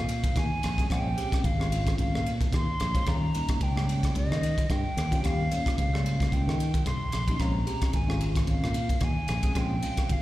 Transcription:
Already playing: fretless electric bass A#2, flute F5
0.09 ride
0.24 muted fretless electric bass stroke, kick, ride
0.36 fretless electric bass D#2, flute G#5, kick, cross-stick, ride
0.63 fretless electric bass A#1, cross-stick, ride
0.78 tine electric piano G#3 C4 C#4 G#4, kick, ride
0.90 fretless electric bass A#1, tine electric piano G#3 C4 C#4 F4, flute G5, kick, cross-stick, ride
1.16 tine electric piano G#3 C4 C#4 G4, ride
1.32 kick, cross-stick, ride
1.44 fretless electric bass G#1, flute F5, kick, ride
1.59 tine electric piano G#3 C4 C#4 F4, cross-stick
1.72 ride
1.87 kick, cross-stick, ride
1.98 fretless electric bass G#1, flute F5, kick, ride
2.14 fretless electric bass A#2, cross-stick
2.26 ride
2.41 muted fretless electric bass stroke, kick, ride
2.53 fretless electric bass D#2, flute C6, kick, cross-stick, ride
2.80 fretless electric bass A#1, cross-stick, ride
2.94 tine electric piano G#3 C4 C#4 F4, kick, ride
3.06 fretless electric bass D#2, tine electric piano G3 A#3 C#4 F4, flute A#5, kick, cross-stick, ride
3.34 tine electric piano G3 A#3 C#4 D#4, ride
3.48 kick, cross-stick, ride
3.61 fretless electric bass C#2, flute G5, kick, ride
3.76 tine electric piano G3 A#3 C#4 G4, cross-stick
3.89 ride
4.03 kick, cross-stick, ride
4.15 fretless electric bass C#2, flute D#5, kick, ride
4.30 fretless electric bass D#3, cross-stick
4.43 ride
4.58 muted fretless electric bass stroke, kick, ride
4.70 fretless electric bass G2, flute G5, kick, cross-stick, ride
4.97 fretless electric bass D#2, cross-stick, ride
5.11 tine electric piano G3 A#3 C#4 F4, kick, ride
5.23 fretless electric bass D#2, tine electric piano G3 A#3 C#4 G4, flute F5, kick, cross-stick, ride
5.51 tine electric piano G3 A#3 C#4 F4, ride
5.66 kick, cross-stick, ride
5.78 fretless electric bass C#2, flute F5, kick, ride
5.93 tine electric piano G3 A#3 C#4 F4, cross-stick
6.06 ride
6.20 kick, cross-stick, ride
6.32 fretless electric bass C#2, flute G5, kick, ride
6.47 fretless electric bass D#3, cross-stick
6.60 ride
6.74 muted fretless electric bass stroke, kick, ride
6.86 fretless electric bass C2, flute C6, kick, cross-stick, ride
7.12 fretless electric bass A#1, cross-stick, ride
7.28 tine electric piano G3 A#3 C#4 D#4, kick, ride
7.39 fretless electric bass A#1, tine electric piano G#3 C4 C#4 F4, flute A#5, kick, cross-stick, ride
7.66 tine electric piano G#3 C4 C#4 G4, ride
7.81 kick, cross-stick, ride
7.93 fretless electric bass G#1, flute G#5, kick, ride
8.07 tine electric piano G#3 C4 C#4 F4, cross-stick
8.21 ride
8.35 kick, cross-stick, ride
8.47 fretless electric bass G#1, flute F5, kick, ride
8.63 fretless electric bass A#2, cross-stick
8.74 ride
8.89 muted fretless electric bass stroke, kick, ride
9.00 fretless electric bass D#2, flute G#5, kick, cross-stick, ride
9.28 fretless electric bass A#1, cross-stick, ride
9.43 tine electric piano G#3 C4 C#4 G#4, kick, ride
9.55 fretless electric bass A#1, tine electric piano G#3 C4 C#4 F4, flute G5, kick, cross-stick, ride
9.82 tine electric piano G#3 C4 C#4 F4, ride
9.97 kick, cross-stick, ride
10.09 fretless electric bass G#1, flute F5, kick, ride

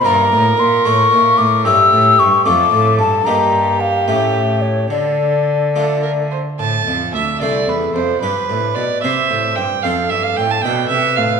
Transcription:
0.04 harpsichord G2 A#3 E4 D5, cello G2, violin A#4, flute A#5
0.32 harpsichord A2, cello A2
0.58 harpsichord A#2, cello A#2, flute C6
0.85 harpsichord A2 A3 E4 C#5, cello A2, flute C#6
1.11 harpsichord A#2, cello A#2
1.38 harpsichord A2, cello A2, flute D6
1.64 harpsichord G2 A3 E4 C#5, cello G2, violin G4, flute E6
1.93 cello A2, harpsichord A2
2.19 harpsichord G2, cello G2, flute C#6
2.45 harpsichord F2 A3 F4 A4, cello F2, violin A4, flute D6
2.71 harpsichord A2, cello A2
2.99 harpsichord G2, cello G2, flute A5
3.25 cello G2, harpsichord G2 A#3 D#4 G4, violin G4, flute A#5
3.80 flute F5
4.07 cello A2, harpsichord A2 A3 C#4 G4, flute E5
4.62 flute C#5
4.90 harpsichord D3, cello D3, violin A4, flute D5
5.75 harpsichord A3 D4 F4, violin A4
6.02 violin A#4
6.31 violin C5
6.59 cello A2, harpsichord A2, violin A5
6.87 cello F2, harpsichord F2
7.14 cello D2, harpsichord D2, violin E5
7.41 cello C2, harpsichord C2 A3 E4 C5, flute A4, violin D5
7.67 cello E2, harpsichord E2, violin B4
7.94 cello F2, harpsichord F2, violin C5
8.21 cello G2, harpsichord G2 D4 G4 B4, flute B4, violin B4
8.49 cello A2, harpsichord A2
8.74 cello B2, harpsichord B2, violin D5
9.02 harpsichord C3 C4 G4 C5, cello C3, flute C5, violin E5
9.30 harpsichord A2, cello A2
9.56 harpsichord G2, cello G2, violin G5
9.82 harpsichord F2 C4 A4 C5, cello F2, flute A4, violin F5
10.10 cello G2, harpsichord G2, violin E5
10.23 violin F5
10.37 cello A2, harpsichord A2, violin G5
10.51 violin A5
10.62 cello B2, harpsichord B2 D4 A4, flute B4, violin G5
10.66 harpsichord B4
10.89 harpsichord C3, cello C3, violin E5
11.16 harpsichord A2, cello A2, violin F5

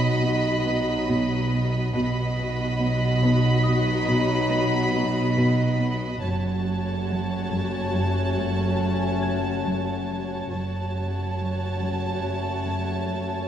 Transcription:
Already playing: double bass section B1, cello section B2, french horn section F#3 D#4, viola section F#4, violin section D#5 B5
0.23 cello section B3
0.66 cello section B3
1.09 cello section B2
1.53 cello section B3
1.94 double bass section B1, cello section B2, french horn section F#3 D#4, viola section F#4, violin section D#5 B5
2.39 cello section B2
2.81 cello section B3
3.23 cello section B2
3.64 cello section B2, celesta D#6
4.09 cello section B2
4.51 cello section B3
4.94 cello section B3
5.37 cello section B2
5.80 cello section B3
6.22 double bass section F#1, cello section F#2, french horn section A3 C#4, viola section F#4, violin section C#5 A5
6.67 cello section F#2
7.09 cello section F#3
7.51 cello section F#2
7.94 cello section F#2
8.37 cello section F#2
8.79 cello section F#3
9.22 cello section F#3, celesta G#6
9.65 cello section F#2
10.09 cello section F#3
10.49 double bass section F#1, cello section F#2, french horn section A3 C#4, viola section F#4, violin section C#5 A5
10.94 cello section F#2
11.37 cello section F#3
11.80 cello section F#2
12.21 cello section F#2
12.65 cello section F#2
13.09 cello section F#3

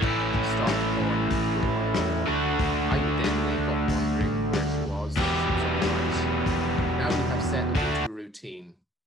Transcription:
0.01 fingered electric bass A1, overdriven electric guitar A2 E3 A3 C#4 E4, kick, crash
0.34 fingered electric bass A1, kick
0.67 fingered electric bass A1, snare, open hi-hat
1.00 fingered electric bass A1
1.30 fingered electric bass A1, kick, open hi-hat
1.63 fingered electric bass A1, kick
1.95 fingered electric bass E2, snare, open hi-hat
2.26 fingered electric bass D2, overdriven electric guitar D3 A3 D4 F#4
2.59 fingered electric bass D2, kick, open hi-hat
2.92 fingered electric bass D2, kick
3.24 fingered electric bass D2, snare, open hi-hat
3.58 fingered electric bass D2
3.88 fingered electric bass D2, kick, open hi-hat
4.21 fingered electric bass A1, kick
4.53 fingered electric bass D2, snare, open hi-hat
4.86 fingered electric bass D2
5.16 fingered electric bass E1, overdriven electric guitar E2 B2 E3 G3 B3 G4, kick, crash
5.50 fingered electric bass E1, kick
5.82 fingered electric bass E1, snare, open hi-hat
6.14 fingered electric bass E1
6.46 fingered electric bass E1, kick, open hi-hat
6.78 fingered electric bass E1, kick
7.10 fingered electric bass E1, snare, open hi-hat
7.44 fingered electric bass E1
7.75 fingered electric bass D2, overdriven electric guitar D3 A3 D4 F#4, kick, open hi-hat

